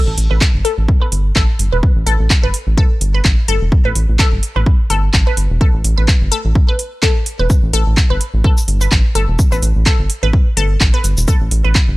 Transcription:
0.07 A1
0.18 A1, open hi-hat
0.31 A1 B4
0.41 kick, clap
0.54 G1
0.65 A4, open hi-hat
0.78 A1
0.88 kick
1.02 B4
1.12 G1, open hi-hat
1.36 A1 A4, kick, clap
1.59 G1, open hi-hat
1.72 E1 B4
1.83 kick
1.96 A1
2.06 A1 A4, open hi-hat
2.20 A1
2.30 kick, clap
2.43 G1 B4
2.54 open hi-hat
2.67 A1
2.77 A4, kick
3.01 G1, open hi-hat
3.14 B4
3.25 A1, kick, clap
3.48 G1 A4, open hi-hat
3.61 E1
3.72 kick
3.85 A1 B4
3.95 A1, open hi-hat
4.09 A1
4.19 A4, kick, clap
4.32 G1
4.43 open hi-hat
4.56 A1 B4
4.66 kick
4.90 G1 A4, open hi-hat
5.14 A1, kick, clap
5.27 B4
5.37 G1, open hi-hat
5.50 E1
5.61 A4, kick
5.74 A1
5.84 A1, open hi-hat
5.98 A1 B4
6.08 kick, clap
6.21 G1
6.32 A4, open hi-hat
6.45 A1
6.55 kick
6.68 B4
6.79 open hi-hat
7.03 A4, kick, clap
7.26 open hi-hat
7.39 E1 B4
7.50 kick, cabasa
7.63 A1
7.73 A1 A4, open hi-hat
7.87 A1
7.97 kick, clap
8.10 G1 B4
8.21 open hi-hat
8.34 A1
8.44 A4, kick
8.57 cabasa
8.68 G1, open hi-hat
8.81 B4, cabasa
8.92 A1, kick, clap
9.15 G1 A4, open hi-hat
9.28 E1
9.39 kick, cabasa
9.52 A1 B4, cabasa
9.62 A1, open hi-hat, cabasa
9.76 A1
9.86 A4, kick, clap
9.99 G1
10.10 open hi-hat
10.23 A1 B4
10.33 kick
10.57 G1 A4, open hi-hat
10.81 A1, kick, clap
10.94 B4
11.04 G1, open hi-hat, cabasa
11.17 E1, cabasa
11.28 A4, kick, cabasa
11.41 A1
11.51 A1, open hi-hat
11.64 A1 B4
11.75 kick, clap
11.88 G1

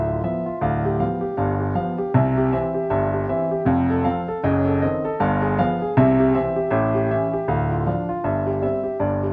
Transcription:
Already playing: D1 D2 E5
0.09 F4
0.24 F3 B3 E5
0.46 F4
0.61 D1 D2 F5
0.85 G4
1.00 F3 B3 F5
1.21 G4
1.37 G1 G2 F5
1.60 G4
1.75 F3 B3 F5
1.98 G4
2.14 C2 C3 E5
2.37 G4
2.52 E3 C4 E5
2.74 G4
2.90 G1 G2 E5
3.14 G4
3.29 E3 C4 E5
3.51 G4
3.66 F1 F2 F5
3.90 A4
4.04 F3 C4 F5
4.28 A4
4.44 F#1 F#2 D#5
4.66 A4
4.82 D#3 C4 D#5
5.04 A4
5.20 G1 G2 F5
5.42 G#4
5.59 F3 B3 F5
5.82 G#4
5.97 C2 C3 E5
6.20 G4
6.35 E3 C4 E5
6.56 G4
6.70 A1 A2 E5
6.94 G4
7.11 E3 C#4 E5
7.33 G4
7.48 D1 D2 F5
7.71 F4
7.87 F3 D4 F5
8.09 F4
8.24 G1 G2 E5
8.46 G4
8.62 G3 C4 E5
8.83 G4
9.00 G1 G2 D5
9.23 G4

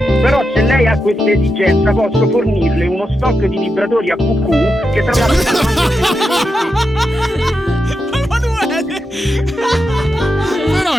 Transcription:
Already playing: A#3 D4 E4 A4 C5
0.07 C2 A3 D4 E4 G4
0.55 C2 A3 D4 E4 G4
0.73 D2
1.19 A3 D4 E4 G4
1.35 C2
1.66 E2 A3 D4 E4 G4
1.83 C2
2.14 C3 A3 D4 E4 A4
2.46 G1
2.61 C2 A3 D4 E4 G4
3.10 C2
3.24 B1 A3 D4 E4 A4
3.56 A3 D4 E4 G4
4.19 C2 A3 D4 E4 G4
4.51 B1 D5 E5
4.67 G4 E5
4.83 G1 B4 C5 G5
4.99 G4 E5
5.14 C2 B3 D4 E4 G4 C5
5.46 B3 D4 E4 A4
5.62 C2
5.78 B1 B4
5.96 A4
6.09 B3 D4 E4 G4
6.28 B4
6.45 G4
6.72 C2 A4
7.04 B1
7.35 F1 A4
7.53 G4
7.67 A#1 C4 D4 F4 G4
7.99 C4 D4 F4 G4
8.14 A#1
8.30 C2
8.62 C4 D4 F4 G4
9.25 C2
9.57 A#4
9.72 E2
9.88 C2 A4
10.04 D2
10.19 G1 B3 D4 F4 G4 A4
10.51 B3 D4 F4 A4
10.67 G1

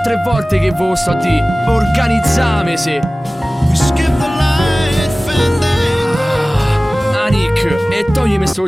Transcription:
Already playing: F3 C4 D#4 G#4 F5
0.32 D#5, muted fingered electric bass stroke, low conga
0.51 G1
0.71 F5, muted conga
1.08 F3 C4 D#4 G#4, muted fingered electric bass stroke, muted conga, low conga
1.29 G#1
1.49 high conga
1.67 C2, high conga
1.87 D2, high conga
2.23 D#2 D#3 C#4 F4, muted conga
2.27 G4
2.65 muted conga
3.03 high conga
3.42 A#5, muted fingered electric bass stroke
3.62 D#2
3.79 C#2 C#3 C4 D#4 F4 G#5, muted conga, low conga
4.19 G#5, muted fingered electric bass stroke, muted conga
4.39 C#2 G5
4.58 F#1 F#3 C#4 E4 G#4 F#5, high conga
4.66 A4
4.78 high conga
4.97 D#5, high conga
5.33 F1 F3 C4 D#4 G#4, muted conga
5.39 A#4
5.58 G#4
5.76 A#4, muted conga
6.14 C5, high conga
6.34 A#4, muted fingered electric bass stroke
6.47 A#4
6.54 G#1 G#4
6.93 C5, muted conga
7.30 G#1 A#4, muted conga, low conga
7.70 high conga
7.89 high conga
8.08 D2 G#4, high conga
8.29 G4
8.45 D#2 D#3 C#4 F4 G4, muted conga

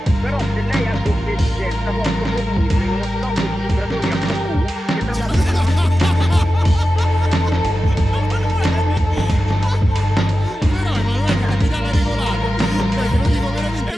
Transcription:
0.06 G1 G3 F4 A#4, kick, ride
0.39 snare, ride
0.73 snare, ride
0.94 snare
1.06 A1, kick, ride
1.39 kick, open hi-hat
1.71 ride
2.04 snare, ride
2.25 snare
2.38 ride
2.57 kick
2.70 G4, kick, ride
3.03 ride
3.23 ride
3.36 snare, ride
3.69 kick, ride
3.90 snare
4.02 G1, snare, ride
4.12 snare, ride
4.22 snare, ride
4.28 snare, ride
4.35 ride
4.55 kick
4.68 ride
4.89 snare
5.01 A1, ride
5.34 F1 F3 D#4 A4, kick, ride
5.67 snare, ride
6.00 snare, ride
6.20 snare
6.33 kick, ride
6.65 kick, open hi-hat
6.98 ride
7.31 snare, ride
7.52 snare
7.64 G1, ride
7.84 kick
7.97 kick, ride
8.30 ride
8.50 F1, ride
8.64 snare, ride
8.97 kick, ride
9.17 G1, snare
9.29 kick, ride
9.50 snare
9.62 ride
9.82 kick
9.95 ride
10.17 snare
10.29 ride
10.61 G1 G3 F4 A#4, kick, ride
10.95 snare, ride
11.28 snare, ride
11.49 snare
11.60 A1, kick, ride
11.93 kick, open hi-hat
12.26 ride
12.59 snare, ride
12.80 snare
12.92 ride
13.11 kick
13.25 kick, ride
13.58 ride
13.77 ride

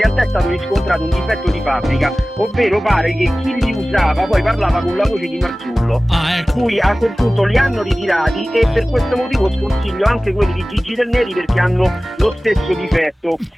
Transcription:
Already playing: C5
0.04 G1 G2, kick, closed hi-hat
0.23 closed hi-hat
0.40 D2 D3 C4 F4 G4, kick, closed hi-hat
0.58 C4 F4 G4, closed hi-hat
0.75 C2 C3, kick, cross-stick, closed hi-hat
0.93 closed hi-hat
1.11 C2 C3 C4 F4 G4, kick, closed hi-hat
1.30 C4 F4 G4, closed hi-hat
1.47 G1 G2, kick, snare
1.83 E1 E2 C4 F4 G4, snare
2.01 C4 F4 G4, snare
2.19 kick
2.37 mid tom
2.54 C4 F4 G4, floor tom
2.72 C4 F4 G4, floor tom
2.90 A1 A2 E4, kick, closed hi-hat
3.08 closed hi-hat
3.26 E2 E3 C4 E4 A4, kick, closed hi-hat
3.44 C4 E4 A4, closed hi-hat
3.61 C2 C3, kick, cross-stick, closed hi-hat
3.80 closed hi-hat
3.98 C2 C3 C4 D4 E4 A4, kick, closed hi-hat
4.15 C4 E4 A4, closed hi-hat
4.33 A1 A2, kick, cross-stick, closed hi-hat
4.52 closed hi-hat
4.58 E4
4.69 F1 F2 C4 E4 A4, kick, closed hi-hat
4.82 C4
4.88 C4 E4 A4, closed hi-hat
5.05 kick, cross-stick, closed hi-hat
5.23 closed hi-hat
5.41 C4 E4 A4, kick, closed hi-hat
5.59 C4 E4 A4, closed hi-hat
5.76 A#1 A#2, kick, closed hi-hat
5.94 closed hi-hat
6.12 F2 F3 D4 F4 A#4, kick, closed hi-hat
6.30 D4 F4 A#4, closed hi-hat
6.47 D2 D3, kick, cross-stick, closed hi-hat
6.66 closed hi-hat
6.83 D2 D3 D4 F4 A#4, kick, closed hi-hat
7.01 D4 F4 A#4, closed hi-hat
7.18 A#1 A#2 G4, kick, closed hi-hat
7.37 closed hi-hat
7.54 G1 G2 D4 F4 A#4, kick, closed hi-hat
7.73 D4 F4 A#4, closed hi-hat
7.90 kick, cross-stick, closed hi-hat
8.09 closed hi-hat
8.27 D4 E4 F4 A#4, kick, closed hi-hat
8.45 D4 F4 A#4, closed hi-hat
8.62 A1 A2, kick, closed hi-hat
8.80 closed hi-hat
8.88 D4
8.98 E2 E3 C4 E4 A4, kick, closed hi-hat
9.12 C4
9.16 C4 E4 A4, closed hi-hat
9.33 C2 C3, kick, cross-stick, closed hi-hat
9.51 closed hi-hat
9.70 C2 C3 C4 E4 A4, kick, closed hi-hat
9.88 C4 E4 A4, closed hi-hat
10.05 A1 A2, kick, closed hi-hat
10.24 closed hi-hat
10.41 F1 F2 C4 E4 A4, kick, closed hi-hat
10.60 C4 E4 A4, closed hi-hat
10.77 kick, cross-stick, closed hi-hat
10.95 closed hi-hat
11.13 C4 E4 A4, kick, closed hi-hat
11.31 C4 E4 A4, closed hi-hat
11.49 A#1 A#2, kick, closed hi-hat
11.67 closed hi-hat
11.84 F2 F3 D4 F4 A#4, kick, closed hi-hat
12.02 D4 F4 A#4, closed hi-hat
12.19 D2 D3 C5, kick, cross-stick, closed hi-hat
12.37 closed hi-hat
12.48 A#4
12.55 D2 D3 D4 F4 A#4, kick, closed hi-hat
12.71 A4 A#4, closed hi-hat
12.75 D4 F4
12.92 A#1 A#2 G4, kick, snare

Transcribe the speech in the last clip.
realtà è stato riscontrato un difetto di fabbrica, ovvero pare che chi li usava poi parlava con la voce di Marzullo. Ah, Per ecco. cui a quel punto li hanno ritirati e Eh. per questo motivo sconsiglio anche quelli di Gigi Del Neri perché hanno lo stesso difetto.